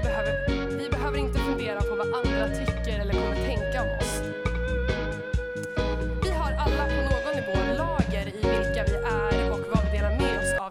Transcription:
<<
  \new Staff \with { instrumentName = "Pan flute" } { \time 4/4 \key fis \major \tempo 4 = 68 cis''8 ais'8 gis'8 ais'8 ais'8 cis''16 dis''8 r16 dis''8 | cis''8 b'4. b'4 dis''8 cis''8~ | cis''4. cis''8 ais'4 dis''8 cis''8 | }
  \new Staff \with { instrumentName = "Upright piano" } { \time 4/4 \key fis \major r8 <cis' fis' ais'>16 r8. <cis' fis' ais'>16 r8. <cis' fis' ais'>16 r8. <cis' fis' ais'>16 r16 | r8 <dis' gis' b'>16 r8. <dis' gis' b'>16 r8. <dis' gis' b'>16 <gis' b'>16 r8 <dis' gis' b'>16 r16 | r8 <fis' ais' cis''>16 r8. <fis' ais' cis''>16 r8. <fis' ais' cis''>16 r8. <fis' ais' cis''>16 <ais' cis''>16 | }
  \new Staff \with { instrumentName = "Clean electric guitar" } { \time 4/4 \key fis \major r8 <cis' fis' ais'>16 r8. <cis' fis' ais'>16 r8. <cis' fis' ais'>16 r8. <cis' fis' ais'>16 <cis' fis' ais'>16 | r8 <dis' gis' b'>16 r8. <dis' gis' b'>16 r8. <dis' gis' b'>16 r8. <dis' gis' b'>16 <dis' gis' b'>16 | r8 <cis' fis' ais'>16 r8. <cis' fis' ais'>16 r8. <cis' fis' ais'>16 r8. <cis' fis' ais'>16 r16 | }
  \new Staff \with { instrumentName = "Tonewheel organ" } { \clef bass \time 4/4 \key fis \major << { r8 <fis ais cis'>8 r8 <fis ais cis'>8 r8 <fis ais cis'>8 r8 <fis ais cis'>8 | r8 <gis b dis'>8 r8 <gis b dis'>8 r8 <gis b dis'>8 r8 <gis b dis'>8 | r8 <fis ais cis'>8 r8 <fis ais cis'>8 r8 <fis ais cis'>8 r8 <fis ais cis'>8 | } \\ { r16 <fis, cis>16 r16 <fis, cis>16 r16 <fis, cis>16 r16 <fis, cis>16 r16 <fis, cis>16 r16 <fis, cis>16 r16 <fis, cis>16 r16 <fis, cis>16 | r16 <gis, dis>16 r16 <gis, dis>16 r16 <gis, dis>16 r16 <gis, dis>16 r16 <gis, dis>16 r16 <gis, dis>16 r16 <gis, dis>16 r16 <gis, dis>16 | r16 <fis, cis>16 r16 <fis, cis>16 r16 <fis, cis>16 r16 <fis, cis>16 r16 <fis, cis>16 r16 <fis, cis>16 r16 <fis, cis>16 r16 <fis, cis>16 | } >> }
  \new Staff \with { instrumentName = "Sub bass" } { \clef bass \time 4/4 \key fis \major fis,,8 fis,,16 r16 gis,,16 ais,,16 fis,,16 r8. gis,,8 ais,,4 | gis,,8 gis,,16 r16 ais,,16 b,,16 gis,,16 r8. ais,,8 b,,4 | r8 fis,,8 ais,,16 r16 gis,,8 fis,,8 ais,,16 r16 cis,8 fis,,8 | }
  \new DrumStaff \with { instrumentName = "Drums" } \drummode { \time 4/4 <hh bd>16 hh16 <hh bd>16 hh16 <hh bd ss>16 hh16 <hh bd>16 hh16 <hh bd>16 hh16 <hh bd>16 hh16 <hh bd ss>16 hh16 <hho bd>16 hh16 | <hh bd>16 hh16 <hh bd>16 hh16 <hh bd ss>16 hh16 <hh bd ss>16 hh16 <hh bd>16 hh16 <hh bd>16 hh16 <hh bd ss>16 hh16 <hho bd>16 hh16 | <cymc bd>16 hh16 <hh bd>16 hh16 <hh bd sn>16 hh16 <hh bd>16 hh16 <hh bd>16 hh16 <hh bd>16 hh16 <hh bd sn>16 hh16 <hho bd>16 hh16 | }
>>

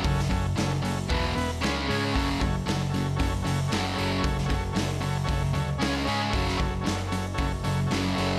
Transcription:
<<
  \new Staff \with { instrumentName = "Transistor combo organ" } { \time 4/4 \key fis \minor \tempo 4 = 114 <cis' fis' a'>8 <cis' fis' a'>8 <cis' fis' a'>8 <cis' fis' a'>8 <b e' b'>8 <b e' b'>8 <cis' gis' cis''>8 <cis' gis' cis''>8 | <fis' a' cis''>8 <fis' a' cis''>8 <fis' a' cis''>8 <fis' a' cis''>8 <fis' a' cis''>8 <fis' a' cis''>8 <fis' a' cis''>8 <fis' a' cis''>8 | <fis' a' cis''>8 <fis' a' cis''>8 <fis' a' cis''>8 <fis' a' cis''>8 <fis' a' cis''>8 <fis' a' cis''>8 <cis' gis' cis''>8 <cis' gis' cis''>8 | <fis' a' cis''>8 <fis' a' cis''>8 <fis' a' cis''>8 <fis' a' cis''>8 <fis' a' cis''>8 <fis' a' cis''>8 <fis' a' cis''>8 <fis' a' cis''>8 | }
  \new Staff \with { instrumentName = "Distorted electric guitar" } { \clef bass \time 4/4 \key fis \minor <fis, cis>8 <fis, cis>8 <fis, cis>8 <fis, cis>8 <e, b, e>8 <e, b,>8 <cis gis cis'>8 <cis gis cis'>8 | <fis, cis fis>8 <fis, cis>8 <fis, cis>8 <fis, cis>8 <fis, cis>8 <fis, cis>8 <fis, cis fis>8 <fis, cis fis>8 | <fis, cis>8 <fis, cis>8 <fis, cis>8 <fis, cis>8 <fis, cis>8 <fis, cis>8 <cis gis cis'>8 <cis gis cis'>8 | <fis, cis fis>8 <fis, cis>8 <fis, cis>8 <fis, cis>8 <fis, cis>8 <fis, cis>8 <fis, cis fis>8 <fis, cis fis>8 | }
  \new Staff \with { instrumentName = "Fingered electric bass" } { \clef bass \time 4/4 \key fis \minor fis,,8 fis,,8 fis,,4 e,,8 e,,8 cis,8 gis,8 | fis,,8 fis,,8 fis,,4 fis,,8 fis,,8 fis,,8 fis,,8 | fis,,8 fis,,8 fis,,4 fis,,8 d,8 cis,8 gis,8 | fis,,8 fis,,8 fis,,4 fis,,8 fis,,8 fis,,8 fis,,8 | }
  \new DrumStaff \with { instrumentName = "Drums" } \drummode { \time 4/4 <hho bd>16 sn16 <hho bd>8 <hho sn>8 hho8 <hho bd>8 hho8 <hho sn>8 hho8 | <hho bd>8 <hho bd>8 <hho sn>8 hho8 <hho bd>8 hho8 <hho sn>8 hho8 | <hho bd>16 sn16 <hho bd>8 <hho sn>8 hho8 <hho bd>8 hho8 <hho sn>8 hho8 | <hho bd>16 sn16 <hho bd>8 <hho sn>8 hho8 <hho bd>8 hho8 <hho sn>8 hho8 | }
>>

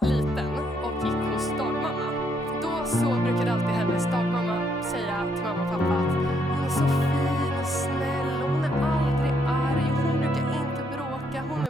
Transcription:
<<
  \new Staff \with { instrumentName = "Harp" } { \time 3/4 \key d \lydian \tempo 4 = 62 d16 a16 d'16 fis'16 a'16 d''16 fis''16 d''16 a'16 fis'16 d'16 a16 | bes,16 f16 d'16 f'16 bes'16 d''16 f''16 d''16 bes'16 f'16 d'16 f16 | fis,16 cis16 cis'16 fis'16 ais'16 cis''16 fis''16 cis''16 ais'16 fis'16 cis'16 cis16 | cis16 gis16 cis'16 e'16 b'16 cis''16 e''16 cis''16 b'16 e'16 cis'16 gis16 | }
  \new Staff \with { instrumentName = "Viola section" } { \time 3/4 \key d \lydian << { fis'2. | f'2. | fis'2. | e'2. | } \\ { d'2.~ | d'2. | ais2. | b2. | } >> }
  \new Staff \with { instrumentName = "Grand piano" } { \clef bass \time 3/4 \key d \lydian d,4 a,2 | bes,4 f2 | fis,4 cis2 | cis,4 gis,2 | }
>>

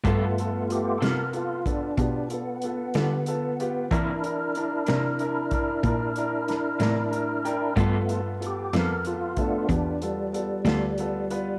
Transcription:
<<
  \new Staff \with { instrumentName = "Grand piano" } { \time 12/8 \key g \mixolydian \tempo 4. = 62 <b f' a'>8 <b f' a'>8 <b f' a'>8 <b f' a'>8 <b f' a'>8 <b f' a'>8 <b f' g'>8 <b f' a'>8 <b f' a'>8 <b f' g'>8 <b f' a'>8 <b f' g'>8 | <d' e' bes'>8 <d' e' bes'>8 <d' e' bes'>8 <d' e' bes'>8 <d' e' bes'>8 <d' e' bes'>8 <d' e' bes'>8 <d' e' bes'>8 <d' e' bes'>8 <d' e' bes'>8 <d' e' bes' e''>8 <d' e' bes' g''>8 | <b f' a'>8 <b f' a'>8 <b f' a'>8 <b f' a'>8 <b f' a'>8 <b f' a'>8 <b f' g'>8 <b f' a'>8 <b f' a'>8 <b f' a'>8 <b f' a'>8 <b f' b'>8 | }
  \new Staff \with { instrumentName = "Tonewheel organ" } { \time 12/8 \key g \mixolydian << { r4 g'8 <a' bes'>8 f'8 d'4 b2~ b8 | r1. | r4 g'8 <a' bes'>8 f'8 d'4 g2~ g8 | } \\ { <a b f'>4. r1 r8 | <d' e' bes'>1. | <a b f'>8 r2 <a b f'>8 r2. | } >> }
  \new Staff \with { instrumentName = "Clean electric guitar" } { \time 12/8 \key g \mixolydian <g b f' a'>8 r4 <g b f' a'>8 r2 r8 <g b f' a'>8 r4 | <c e bes d'>8 r4 <c e bes d'>8 r2 r8 <c e bes d'>8 r4 | <g b f' a'>8 r4 <g b f' a'>8 r2 r8 <g b f' a'>8 r4 | }
  \new Staff \with { instrumentName = "Cello" } { \clef bass \time 12/8 \key g \mixolydian g,4. c4. b,4. d4. | e4. c4. bes,4. a,4. | g,4. f,4. e,4. d,4. | }
  \new DrumStaff \with { instrumentName = "Drums" } \drummode { \time 12/8 <hh bd>8 hh8 hh8 <hh sn>8 hh8 <hh bd>8 <hh bd>8 hh8 hh8 <hh sn>8 hh8 hh8 | <hh bd>8 hh8 hh8 <hh sn>8 hh8 <hh bd>8 <hh bd>8 hh8 <hh sn>8 <hh sn>8 hh8 hh8 | <hh bd>8 hh8 hh8 <hh sn>8 hh8 <hh bd>8 <hh bd>8 hh8 hh8 <hh sn>8 hh8 hh8 | }
>>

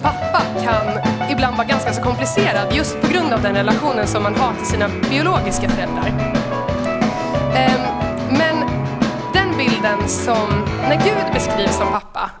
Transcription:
<<
  \new Staff \with { instrumentName = "Upright piano" } { \time 4/4 \key a \mixolydian \tempo 4 = 181 fis''8 e''4 d''8 e''8 fis''8 a''8 fis''8~ | fis''8 a''8 e''8 fis''4 e''8 e''8 d''8~ | d''2.~ d''8 r8 | r1 |
fis''2~ fis''8 e''8 d''8 cis''8 | d''8 e''8 fis''8 e''8 d''8 e''8 fis''8 gis''8 | e''2 r2 | r1 |
r8 <e'' fis'' g''>8 <e'' g''>8 <e'' g''>8 <e'' a''>8 <e'' a''>8 <e'' a''>8 <g'' c'''>8 | }
  \new Staff \with { instrumentName = "Steel-string acoustic guitar" } { \time 4/4 \key a \mixolydian << { r4 <d a c' fis'>8 <c' fis'>8 r4 <d a c' fis'>4 | r4 <d a c' fis'>8 <c' fis'>8 r4 <d a c' fis'>8 <c' fis'>8 | r4 <d a c' fis'>8 <c' fis'>8 r4 <d a c' fis'>8 <c' fis'>8 | r4 <e g cis' e'>8 <cis' e'>8 r2 |
r4 <d gis b e'>8 <b e'>8 r4 <d gis b e'>8 <b e'>8 | r4 <d gis b e'>8 <b e'>8 r4 <d gis b e'>8 <b e'>8 | r4 <d gis b e'>8 <b e'>8 r4 <d gis b e'>8 <b e'>8 | r4 <e g cis' e'>8 <cis' e'>8 r4 <e g cis' e'>8 <cis' e'>8 |
r4 <e g cis' e'>8 <cis' e'>8 r4 <e g cis' e'>8 <cis' e'>8 | } \\ { d2 a,2 | d2 a,2 | d2 a,2 | a,2 g,4 fis,4 |
e,2 b,2 | e,2 b,2 | e,2 b,2 | a,2 e,2 |
a,2 e,2 | } >> }
  \new Staff \with { instrumentName = "Clean electric guitar" } { \clef bass \time 4/4 \key a \mixolydian r1 | r1 | <d a>8 <d a>8 <d b>8 <d b>8 <d b>8 <d b>8 <d c'>8 <d c'>8 | <a, e>8 <a, e>8 <a, fis>8 <a, fis>8 <a, fis>8 <a, fis>8 <a, g>8 <a, g>8 |
<e, b,>8 <e, b,>8 <e, cis>8 <e, cis>8 <e, cis>8 <e, cis>8 <e, d>8 <e, d>8 | <e, b,>8 <e, b,>8 <e, cis>8 <e, cis>8 <e, cis>8 <e, cis>8 <e, d>8 <e, d>8 | <e, b,>8 <e, b,>8 <e, cis>8 <e, cis>8 <e, cis>8 <e, cis>8 <e, d>8 <e, d>8 | <a, e>8 <a, e>8 <a, fis>8 <a, fis>8 <a, fis>8 <a, fis>8 <a, g>8 <a, g>8 |
<a, e>8 <a, e>8 <a, fis>8 <a, fis>8 <a, fis>8 <a, fis>8 <a, g>8 <a, g>8 | }
  \new Staff \with { instrumentName = "Upright bass" } { \clef bass \time 4/4 \key a \mixolydian d,8 fis,8 a,4 b,8 c8 a,4 | d,4 g,8 a,8 b,4 c4 | d,8 fis,8 a,4 b,8 c8 b,,4 | a,,4 d,8 e,8 fis,4 fis,,4 |
e,,8 gis,,8 b,,4 cis,8 d,8 b,,4 | e,,4 a,,8 b,,8 cis,4 d,4 | e,,8 gis,,8 b,,4 cis,8 d,8 b,,4 | a,,4 d,8 e,8 fis,4 g,4 |
a,,8 cis,8 e,4 fis,8 g,8 e,4 | }
  \new DrumStaff \with { instrumentName = "Drums" } \drummode { \time 4/4 <bd sn>16 sn16 sn8 <hhp sn>8 sn8 <bd sn>16 sn16 sn8 <hhp sn>8 sn8 | <bd sn>8 sn8 <hhp sn>8 sn8 <bd sn>16 sn16 sn8 <hhp sn>8 sn8 | <bd sn>16 sn16 sn8 <hhp sn>8 sn8 <bd sn>8 sn8 <hhp sn>8 sn8 | <bd sn>8 sn8 <hhp sn>8 sn8 <bd sn>16 sn16 sn8 <hhp sn>8 sn8 |
<bd sn>16 sn16 sn8 <hhp sn>8 sn8 <bd sn>8 sn8 <hhp sn>8 sn8 | <bd sn>16 sn16 sn8 <hhp sn>8 sn8 <bd sn>8 sn8 <hhp sn>8 sn8 | <bd sn>8 sn8 <hhp sn>8 sn8 <bd sn>8 sn8 <hhp sn>8 sn8 | <bd sn>8 sn8 <hhp sn>8 sn8 <bd sn>8 sn8 <hhp sn>8 tomfh8 |
<cymc bd sn>8 sn8 <hhp sn>8 sn8 <bd sn>16 sn16 sn8 <hhp sn>8 sn8 | }
>>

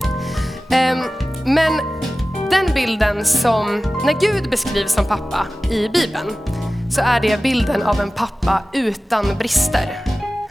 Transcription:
<<
  \new Staff \with { instrumentName = "Grand piano" } { \time 4/4 \key ees \major \tempo 4 = 92 c'''8 ees'''4 d'''4 c'''4 g''8 | aes''4 r8 bes''8 c'''4. r8 | r1 | r2 r8 ees''8 ges''8 aes''8 | }
  \new Staff \with { instrumentName = "Hollow-body jazz guitar" } { \time 4/4 \key ees \major c''8 ees''4 d''4 c''4 g'8 | aes'4 r8 bes'8 c''4. r8 | r1 | r2 r8 ees'8 ges'8 aes'8 | }
  \new Staff \with { instrumentName = "Tonewheel organ" } { \clef bass \time 4/4 \key ees \major <ees aes bes g'>8. r8 <ees aes bes bes'>8. r8 <ees aes bes bes'>8. r16 <ees aes bes g'>8~ | <ees aes bes g'>16 r8 <ees aes bes g'>8. r16 <ees aes bes f'>8. r8 <ees aes bes g'>8 <ees g des' fes'>8~ | <ees g des' fes'>4 r16 <ees g des' fes'>8. r8 <ees g des' g'>8. r16 <ees aes bes g'>8 | <f aes c'>16 r8 <f aes c'>16 r4 <ges aes c'>16 r16 <ges aes c'>16 <ges aes c'>16 r16 <ges aes c'>16 r8 | }
  \new Staff \with { instrumentName = "Fretless electric bass" } { \clef bass \time 4/4 \key ees \major f,,8 f,,16 r16 f,8 r16 c,8. ees,8 f,,8. ees,16 | r8 ees,8 f,,8 r16 f,,8. c,16 r16 d,16 r8 ees,16~ | ees,16 r16 ees,16 r16 ees8 r16 bes,,8. des,8 ees,8 f,8 | f,16 r8 f,16 r4 aes,,16 r16 aes,,16 aes,,16 r16 aes,,16 r8 | }
  \new DrumStaff \with { instrumentName = "Drums" } \drummode { \time 4/4 <hh bd>8 <hh bd>16 sn16 <hh sn>8 hh16 bd16 hh8 <hh sn>8 <hh sn>16 bd16 hh8 | <hh bd>8 <hh bd>8 <hh sn>8 hh16 bd16 hh8 hh8 <hh sn>8 <hh bd>8 | hh16 sn16 <hh bd>8 <hh sn>8 hh16 bd16 hh8 hh8 <hh sn>8 <hh bd>16 sn16 | <bd sn>8. <bd sn>16 r4 <bd sn>8 <bd sn>16 <bd sn>16 r16 <bd sn>8. | }
>>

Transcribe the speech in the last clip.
Ehm, men den bilden som, när Gud beskrivs som pappa i Bibeln, så är det bilden av en pappa utan brister.